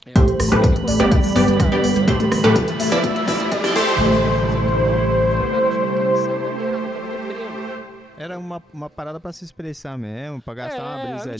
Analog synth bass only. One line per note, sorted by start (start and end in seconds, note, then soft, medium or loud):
0.40 0.49 A1 medium
0.52 0.61 A1 medium
0.88 0.97 A1 medium
1.00 1.09 G1 medium
1.36 1.45 G1 loud
1.48 1.57 G1 medium
1.84 1.93 G1 loud
1.96 2.05 G1 medium
2.32 2.41 A1 medium
2.44 2.53 A1 medium
2.80 2.89 A1 medium
2.92 3.01 G1 medium
3.28 3.37 D2 loud
3.40 3.49 D2 medium
3.76 5.40 A1 loud